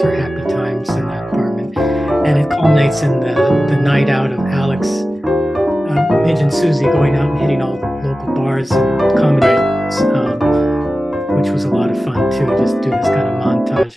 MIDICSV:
0, 0, Header, 1, 2, 480
1, 0, Start_track
1, 0, Key_signature, 0, "major"
1, 0, Tempo, 432900
1, 33, Time_signature, 4, 2, 24, 8
1, 15337, End_track
2, 0, Start_track
2, 0, Title_t, "Upright piano"
2, 0, Program_c, 0, 0
2, 0, Note_on_c, 0, 66, 69
2, 0, Note_on_c, 0, 67, 64
2, 0, Note_on_c, 0, 73, 91
2, 30, Note_on_c, 0, 40, 64
2, 450, Note_off_c, 0, 40, 0
2, 491, Note_off_c, 0, 66, 0
2, 497, Note_on_c, 0, 55, 48
2, 502, Note_on_c, 0, 64, 41
2, 503, Note_on_c, 0, 62, 45
2, 507, Note_on_c, 0, 66, 55
2, 846, Note_off_c, 0, 55, 0
2, 849, Note_off_c, 0, 62, 0
2, 849, Note_off_c, 0, 64, 0
2, 851, Note_off_c, 0, 66, 0
2, 982, Note_on_c, 0, 33, 67
2, 1407, Note_off_c, 0, 33, 0
2, 1460, Note_on_c, 0, 55, 49
2, 1466, Note_on_c, 0, 57, 43
2, 1468, Note_on_c, 0, 61, 44
2, 1472, Note_on_c, 0, 65, 53
2, 1759, Note_off_c, 0, 73, 0
2, 1772, Note_off_c, 0, 67, 0
2, 1809, Note_off_c, 0, 55, 0
2, 1812, Note_off_c, 0, 57, 0
2, 1813, Note_off_c, 0, 61, 0
2, 1815, Note_off_c, 0, 65, 0
2, 1953, Note_on_c, 0, 38, 65
2, 1964, Note_on_c, 0, 72, 77
2, 1986, Note_on_c, 0, 65, 54
2, 1992, Note_on_c, 0, 64, 58
2, 2263, Note_off_c, 0, 72, 0
2, 2308, Note_on_c, 0, 74, 79
2, 2317, Note_off_c, 0, 65, 0
2, 2327, Note_on_c, 0, 69, 60
2, 2333, Note_on_c, 0, 65, 62
2, 2374, Note_off_c, 0, 38, 0
2, 2435, Note_off_c, 0, 64, 0
2, 2436, Note_on_c, 0, 53, 47
2, 2441, Note_on_c, 0, 60, 45
2, 2443, Note_on_c, 0, 62, 43
2, 2451, Note_on_c, 0, 64, 54
2, 2743, Note_off_c, 0, 74, 0
2, 2778, Note_off_c, 0, 53, 0
2, 2778, Note_on_c, 0, 77, 88
2, 2780, Note_off_c, 0, 60, 0
2, 2781, Note_off_c, 0, 62, 0
2, 2786, Note_off_c, 0, 64, 0
2, 2833, Note_off_c, 0, 77, 0
2, 2910, Note_on_c, 0, 45, 63
2, 2917, Note_on_c, 0, 33, 66
2, 2936, Note_on_c, 0, 76, 82
2, 2944, Note_off_c, 0, 69, 0
2, 2960, Note_on_c, 0, 69, 54
2, 2963, Note_on_c, 0, 72, 57
2, 3226, Note_off_c, 0, 65, 0
2, 3333, Note_off_c, 0, 45, 0
2, 3337, Note_off_c, 0, 33, 0
2, 3376, Note_off_c, 0, 76, 0
2, 3405, Note_on_c, 0, 53, 46
2, 3408, Note_on_c, 0, 60, 46
2, 3408, Note_on_c, 0, 62, 43
2, 3411, Note_on_c, 0, 64, 53
2, 3728, Note_on_c, 0, 73, 97
2, 3743, Note_off_c, 0, 53, 0
2, 3744, Note_off_c, 0, 60, 0
2, 3745, Note_off_c, 0, 62, 0
2, 3746, Note_off_c, 0, 64, 0
2, 3746, Note_on_c, 0, 66, 64
2, 3755, Note_on_c, 0, 68, 66
2, 3858, Note_off_c, 0, 69, 0
2, 3859, Note_off_c, 0, 72, 0
2, 3881, Note_on_c, 0, 34, 58
2, 3886, Note_on_c, 0, 50, 64
2, 4299, Note_off_c, 0, 34, 0
2, 4302, Note_off_c, 0, 50, 0
2, 4348, Note_off_c, 0, 66, 0
2, 4357, Note_on_c, 0, 56, 47
2, 4363, Note_on_c, 0, 58, 45
2, 4365, Note_on_c, 0, 62, 44
2, 4365, Note_on_c, 0, 66, 52
2, 4700, Note_off_c, 0, 56, 0
2, 4703, Note_off_c, 0, 58, 0
2, 4704, Note_off_c, 0, 62, 0
2, 4704, Note_off_c, 0, 66, 0
2, 4853, Note_on_c, 0, 30, 62
2, 5266, Note_off_c, 0, 30, 0
2, 5322, Note_on_c, 0, 56, 43
2, 5329, Note_on_c, 0, 62, 42
2, 5330, Note_on_c, 0, 58, 41
2, 5336, Note_on_c, 0, 66, 53
2, 5605, Note_off_c, 0, 73, 0
2, 5618, Note_off_c, 0, 68, 0
2, 5663, Note_off_c, 0, 56, 0
2, 5666, Note_off_c, 0, 58, 0
2, 5666, Note_off_c, 0, 62, 0
2, 5670, Note_off_c, 0, 66, 0
2, 5804, Note_on_c, 0, 39, 63
2, 5838, Note_on_c, 0, 72, 77
2, 5845, Note_on_c, 0, 65, 54
2, 5855, Note_on_c, 0, 67, 53
2, 6123, Note_off_c, 0, 72, 0
2, 6151, Note_off_c, 0, 65, 0
2, 6155, Note_on_c, 0, 74, 83
2, 6159, Note_off_c, 0, 67, 0
2, 6168, Note_on_c, 0, 65, 55
2, 6176, Note_on_c, 0, 67, 58
2, 6222, Note_off_c, 0, 39, 0
2, 6279, Note_off_c, 0, 65, 0
2, 6283, Note_on_c, 0, 55, 47
2, 6287, Note_on_c, 0, 62, 43
2, 6292, Note_on_c, 0, 63, 45
2, 6296, Note_on_c, 0, 65, 51
2, 6612, Note_on_c, 0, 77, 94
2, 6623, Note_off_c, 0, 55, 0
2, 6626, Note_off_c, 0, 62, 0
2, 6628, Note_off_c, 0, 63, 0
2, 6630, Note_off_c, 0, 65, 0
2, 6636, Note_off_c, 0, 74, 0
2, 6756, Note_off_c, 0, 77, 0
2, 6760, Note_on_c, 0, 34, 63
2, 6775, Note_on_c, 0, 75, 72
2, 6780, Note_off_c, 0, 67, 0
2, 6791, Note_on_c, 0, 70, 58
2, 6797, Note_on_c, 0, 67, 56
2, 7180, Note_off_c, 0, 34, 0
2, 7217, Note_off_c, 0, 75, 0
2, 7234, Note_on_c, 0, 62, 45
2, 7234, Note_on_c, 0, 63, 45
2, 7235, Note_on_c, 0, 55, 51
2, 7244, Note_on_c, 0, 65, 55
2, 7579, Note_off_c, 0, 55, 0
2, 7579, Note_off_c, 0, 62, 0
2, 7579, Note_off_c, 0, 63, 0
2, 7582, Note_on_c, 0, 71, 92
2, 7584, Note_off_c, 0, 65, 0
2, 7609, Note_on_c, 0, 65, 63
2, 7614, Note_on_c, 0, 64, 69
2, 7694, Note_off_c, 0, 70, 0
2, 7696, Note_off_c, 0, 67, 0
2, 7718, Note_on_c, 0, 38, 61
2, 7724, Note_on_c, 0, 50, 64
2, 8138, Note_off_c, 0, 38, 0
2, 8141, Note_off_c, 0, 50, 0
2, 8194, Note_off_c, 0, 64, 0
2, 8200, Note_on_c, 0, 53, 47
2, 8200, Note_on_c, 0, 60, 44
2, 8202, Note_on_c, 0, 55, 43
2, 8207, Note_on_c, 0, 62, 45
2, 8211, Note_on_c, 0, 64, 53
2, 8541, Note_off_c, 0, 60, 0
2, 8542, Note_off_c, 0, 53, 0
2, 8542, Note_off_c, 0, 55, 0
2, 8545, Note_off_c, 0, 62, 0
2, 8547, Note_off_c, 0, 64, 0
2, 8677, Note_on_c, 0, 37, 65
2, 9097, Note_off_c, 0, 37, 0
2, 9170, Note_on_c, 0, 53, 49
2, 9170, Note_on_c, 0, 61, 42
2, 9171, Note_on_c, 0, 59, 42
2, 9175, Note_on_c, 0, 63, 51
2, 9449, Note_off_c, 0, 71, 0
2, 9463, Note_off_c, 0, 65, 0
2, 9506, Note_off_c, 0, 53, 0
2, 9506, Note_off_c, 0, 59, 0
2, 9506, Note_off_c, 0, 61, 0
2, 9508, Note_off_c, 0, 63, 0
2, 9650, Note_on_c, 0, 52, 65
2, 9654, Note_on_c, 0, 36, 67
2, 9663, Note_on_c, 0, 72, 89
2, 9688, Note_on_c, 0, 67, 63
2, 9694, Note_on_c, 0, 64, 69
2, 9973, Note_on_c, 0, 74, 96
2, 9986, Note_off_c, 0, 72, 0
2, 9989, Note_off_c, 0, 67, 0
2, 10000, Note_on_c, 0, 71, 70
2, 10006, Note_on_c, 0, 67, 64
2, 10064, Note_off_c, 0, 52, 0
2, 10066, Note_off_c, 0, 36, 0
2, 10125, Note_on_c, 0, 52, 53
2, 10129, Note_on_c, 0, 57, 47
2, 10131, Note_on_c, 0, 59, 42
2, 10135, Note_on_c, 0, 60, 49
2, 10136, Note_on_c, 0, 62, 51
2, 10441, Note_on_c, 0, 76, 116
2, 10463, Note_off_c, 0, 52, 0
2, 10463, Note_off_c, 0, 74, 0
2, 10465, Note_off_c, 0, 57, 0
2, 10466, Note_off_c, 0, 59, 0
2, 10468, Note_off_c, 0, 60, 0
2, 10468, Note_off_c, 0, 62, 0
2, 10472, Note_off_c, 0, 67, 0
2, 10472, Note_off_c, 0, 71, 0
2, 10488, Note_on_c, 0, 67, 69
2, 10488, Note_on_c, 0, 71, 71
2, 10583, Note_off_c, 0, 64, 0
2, 10608, Note_on_c, 0, 31, 68
2, 11022, Note_off_c, 0, 31, 0
2, 11034, Note_off_c, 0, 76, 0
2, 11056, Note_on_c, 0, 72, 81
2, 11077, Note_on_c, 0, 52, 48
2, 11084, Note_on_c, 0, 57, 45
2, 11084, Note_on_c, 0, 60, 45
2, 11085, Note_on_c, 0, 59, 44
2, 11088, Note_on_c, 0, 62, 56
2, 11378, Note_on_c, 0, 74, 78
2, 11381, Note_off_c, 0, 67, 0
2, 11381, Note_off_c, 0, 71, 0
2, 11402, Note_off_c, 0, 72, 0
2, 11418, Note_off_c, 0, 52, 0
2, 11421, Note_off_c, 0, 57, 0
2, 11422, Note_off_c, 0, 59, 0
2, 11422, Note_off_c, 0, 60, 0
2, 11424, Note_off_c, 0, 62, 0
2, 11434, Note_off_c, 0, 74, 0
2, 11538, Note_on_c, 0, 74, 87
2, 11543, Note_on_c, 0, 38, 64
2, 11550, Note_on_c, 0, 50, 66
2, 11582, Note_on_c, 0, 65, 66
2, 11593, Note_on_c, 0, 69, 62
2, 11968, Note_off_c, 0, 38, 0
2, 11972, Note_off_c, 0, 50, 0
2, 12030, Note_on_c, 0, 62, 53
2, 12031, Note_on_c, 0, 53, 48
2, 12031, Note_on_c, 0, 60, 43
2, 12338, Note_on_c, 0, 72, 73
2, 12374, Note_off_c, 0, 53, 0
2, 12374, Note_off_c, 0, 60, 0
2, 12374, Note_off_c, 0, 62, 0
2, 12376, Note_off_c, 0, 74, 0
2, 12486, Note_off_c, 0, 65, 0
2, 12491, Note_off_c, 0, 69, 0
2, 12494, Note_off_c, 0, 72, 0
2, 12513, Note_on_c, 0, 43, 65
2, 12519, Note_on_c, 0, 71, 62
2, 12550, Note_on_c, 0, 62, 49
2, 12550, Note_on_c, 0, 65, 45
2, 12933, Note_off_c, 0, 43, 0
2, 12965, Note_off_c, 0, 71, 0
2, 12985, Note_on_c, 0, 53, 46
2, 12989, Note_on_c, 0, 57, 42
2, 12992, Note_on_c, 0, 55, 44
2, 12994, Note_on_c, 0, 59, 43
2, 12994, Note_on_c, 0, 64, 50
2, 13330, Note_off_c, 0, 53, 0
2, 13332, Note_off_c, 0, 57, 0
2, 13334, Note_off_c, 0, 55, 0
2, 13335, Note_off_c, 0, 59, 0
2, 13335, Note_off_c, 0, 64, 0
2, 13448, Note_off_c, 0, 62, 0
2, 13449, Note_off_c, 0, 65, 0
2, 13473, Note_on_c, 0, 36, 61
2, 13492, Note_on_c, 0, 72, 79
2, 13523, Note_on_c, 0, 67, 53
2, 13524, Note_on_c, 0, 64, 55
2, 13818, Note_off_c, 0, 72, 0
2, 13838, Note_on_c, 0, 74, 82
2, 13844, Note_off_c, 0, 67, 0
2, 13857, Note_on_c, 0, 71, 60
2, 13861, Note_on_c, 0, 67, 58
2, 13892, Note_off_c, 0, 36, 0
2, 13942, Note_off_c, 0, 64, 0
2, 13950, Note_on_c, 0, 62, 45
2, 13954, Note_on_c, 0, 60, 42
2, 13955, Note_on_c, 0, 59, 43
2, 13956, Note_on_c, 0, 57, 47
2, 13958, Note_on_c, 0, 64, 53
2, 14292, Note_off_c, 0, 62, 0
2, 14294, Note_off_c, 0, 60, 0
2, 14295, Note_off_c, 0, 57, 0
2, 14295, Note_off_c, 0, 59, 0
2, 14296, Note_off_c, 0, 64, 0
2, 14313, Note_off_c, 0, 74, 0
2, 14322, Note_on_c, 0, 77, 85
2, 14443, Note_on_c, 0, 31, 67
2, 14448, Note_off_c, 0, 77, 0
2, 14463, Note_on_c, 0, 76, 78
2, 14464, Note_off_c, 0, 67, 0
2, 14468, Note_off_c, 0, 71, 0
2, 14481, Note_on_c, 0, 67, 54
2, 14484, Note_on_c, 0, 71, 54
2, 14857, Note_off_c, 0, 31, 0
2, 14896, Note_off_c, 0, 76, 0
2, 14913, Note_on_c, 0, 59, 41
2, 14914, Note_on_c, 0, 57, 46
2, 14916, Note_on_c, 0, 62, 43
2, 14919, Note_on_c, 0, 60, 43
2, 14919, Note_on_c, 0, 64, 54
2, 15253, Note_off_c, 0, 57, 0
2, 15253, Note_off_c, 0, 59, 0
2, 15254, Note_off_c, 0, 62, 0
2, 15256, Note_off_c, 0, 60, 0
2, 15256, Note_off_c, 0, 64, 0
2, 15259, Note_off_c, 0, 67, 0
2, 15259, Note_on_c, 0, 73, 95
2, 15275, Note_on_c, 0, 67, 66
2, 15277, Note_on_c, 0, 66, 71
2, 15337, Note_off_c, 0, 66, 0
2, 15337, Note_off_c, 0, 67, 0
2, 15337, Note_off_c, 0, 71, 0
2, 15337, Note_off_c, 0, 73, 0
2, 15337, End_track
0, 0, End_of_file